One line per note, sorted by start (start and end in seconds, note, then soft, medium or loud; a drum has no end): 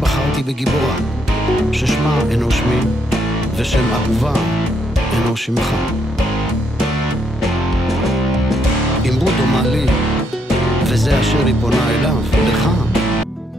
0.05 0.35 D1 medium
0.05 0.35 D2 medium
0.05 0.36 A2 medium
0.05 0.36 D3 loud
0.05 kick loud
0.05 ride loud
0.36 muted overdriven electric guitar stroke medium
0.36 muted fingered electric bass stroke soft
0.36 ride medium
0.66 0.97 F1 loud
0.66 0.97 F2 loud
0.66 0.97 C3 loud
0.66 0.97 F3 loud
0.66 snare loud
0.66 ride loud
0.97 1.27 D1 medium
0.97 1.23 D2 medium
0.97 1.23 A2 medium
0.97 snare soft
0.97 ride medium
1.28 1.57 G#1 medium
1.28 1.58 G#2 medium
1.28 1.59 D#3 loud
1.28 1.59 G#3 loud
1.28 kick medium
1.28 ride medium
1.58 1.88 D1 medium
1.58 1.84 D2 medium
1.58 1.84 A2 medium
1.58 ride medium
1.88 2.18 D2 medium
1.88 2.19 D3 loud
1.88 2.20 A3 loud
1.88 2.20 D4 loud
1.88 snare loud
1.88 ride medium
2.19 2.49 D1 medium
2.19 2.45 D2 medium
2.19 2.45 A2 medium
2.19 ride medium
2.50 2.80 D1 loud
2.50 2.80 D2 loud
2.50 2.80 A2 medium
2.50 2.81 D3 loud
2.50 kick loud
2.50 ride loud
2.81 3.11 D1 medium
2.81 3.07 D2 medium
2.81 3.07 A2 medium
2.81 ride medium
3.12 3.42 A1 medium
3.12 3.42 A2 loud
3.12 3.43 E3 loud
3.12 3.43 A3 loud
3.12 snare loud
3.12 ride loud
3.42 3.72 D1 medium
3.42 3.68 D2 medium
3.42 3.68 A2 medium
3.42 ride medium
3.72 4.03 D1 medium
3.72 4.03 D2 loud
3.72 4.04 A2 loud
3.72 4.04 D3 loud
3.72 kick loud
3.72 cowbell loud
3.72 crash medium
4.04 4.33 D1 medium
4.04 4.30 D2 medium
4.04 4.30 A2 medium
4.04 ride medium
4.33 4.63 A1 medium
4.33 4.65 A2 medium
4.33 4.66 E3 loud
4.33 4.66 A3 loud
4.33 snare loud
4.33 ride loud
4.33 cowbell medium
4.65 4.95 D1 medium
4.65 4.91 D2 medium
4.65 4.92 A2 medium
4.65 ride medium
4.96 5.25 D1 medium
4.96 5.27 D2 medium
4.96 5.27 A2 loud
4.96 5.27 D3 loud
4.96 kick loud
4.96 ride loud
4.96 cowbell loud
5.26 muted fingered electric bass stroke soft
5.26 muted overdriven electric guitar stroke medium
5.26 ride medium
5.56 5.87 F1 medium
5.56 5.88 F2 medium
5.56 5.88 C3 medium
5.56 5.89 F3 loud
5.56 snare loud
5.56 ride medium
5.56 cowbell medium
5.73 snare soft
5.88 6.18 D1 medium
5.88 6.14 D2 medium
5.88 6.14 A2 medium
5.88 ride medium
6.18 6.48 G#1 medium
6.18 6.49 G#2 medium
6.18 6.50 D#3 medium
6.18 6.50 G#3 loud
6.18 kick loud
6.18 ride medium
6.18 cowbell loud
6.49 6.79 D1 medium
6.49 6.75 D2 medium
6.49 6.75 A2 medium
6.49 ride medium
6.80 7.10 D2 medium
6.80 7.10 D3 medium
6.80 7.11 A3 medium
6.80 7.11 D4 loud
6.80 snare loud
6.80 ride medium
6.80 cowbell medium
7.11 7.41 D1 medium
7.11 7.36 D2 medium
7.11 7.36 A2 medium
7.11 ride medium
7.42 8.00 F1 loud
7.42 8.04 F2 medium
7.42 8.04 C3 medium
7.42 8.05 F3 loud
7.42 snare medium
7.42 cowbell loud
7.73 kick medium
7.89 snare medium
8.03 8.62 C2 loud
8.03 8.64 C3 loud
8.03 8.65 G3 loud
8.03 8.65 C4 loud
8.03 snare medium
8.03 cowbell medium
8.34 floor tom medium
8.51 snare medium
8.64 8.94 D1 medium
8.64 8.95 D2 loud
8.64 8.95 A2 loud
8.64 8.95 D3 loud
8.64 kick loud
8.64 crash loud
8.64 cowbell medium
8.64 crash medium
8.96 9.26 D1 medium
8.96 9.20 D2 medium
8.96 9.21 A2 medium
8.96 crash medium
9.26 9.56 A1 loud
9.26 9.57 A2 loud
9.26 9.57 E3 medium
9.26 9.57 A3 loud
9.26 snare loud
9.26 cowbell medium
9.26 crash medium
9.58 9.87 D1 medium
9.58 9.82 D2 medium
9.58 9.83 A2 medium
9.58 crash medium
9.88 10.17 D1 medium
9.88 10.18 D2 loud
9.88 10.18 A2 loud
9.88 10.18 D3 loud
9.88 kick loud
9.88 cowbell loud
9.88 crash medium
10.19 muted overdriven electric guitar stroke medium
10.19 muted fingered electric bass stroke soft
10.19 crash medium
10.50 10.78 F1 medium
10.50 10.80 F2 loud
10.50 10.80 C3 loud
10.50 10.80 F3 loud
10.50 snare loud
10.50 cowbell medium
10.50 crash medium
10.81 11.09 D1 medium
10.81 11.05 D2 medium
10.81 11.05 A2 medium
10.81 snare soft
10.81 crash medium
11.11 11.39 G#1 medium
11.11 11.41 G#2 medium
11.11 11.41 D#3 medium
11.11 11.41 G#3 medium
11.11 kick loud
11.11 cowbell loud
11.11 crash medium
11.41 11.70 D1 medium
11.41 11.66 D2 medium
11.41 11.66 A2 medium
11.41 crash medium
11.72 12.01 D2 loud
11.72 12.02 D3 loud
11.72 12.02 A3 loud
11.72 12.02 D4 loud
11.72 snare loud
11.72 cowbell medium
11.72 crash medium
12.02 12.32 D1 medium
12.02 12.27 D2 medium
12.02 12.27 A2 medium
12.02 crash medium
12.32 12.62 D1 loud
12.32 12.63 D2 loud
12.32 12.63 A2 loud
12.32 12.63 D3 loud
12.32 kick loud
12.32 cowbell loud
12.32 crash medium
12.64 12.93 D1 medium
12.64 12.89 D2 medium
12.64 12.89 A2 medium
12.64 crash medium
12.95 13.23 A1 loud
12.95 13.23 A2 loud
12.95 13.23 E3 loud
12.95 13.23 A3 loud
12.95 snare loud
12.95 cowbell medium
12.95 crash medium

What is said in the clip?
בחרתי בגיבורה, ששמה אינו שמי, ושם אהובה אינו שמך. אמרו דומה לי, וזה אשר היא פונה אליו, לך,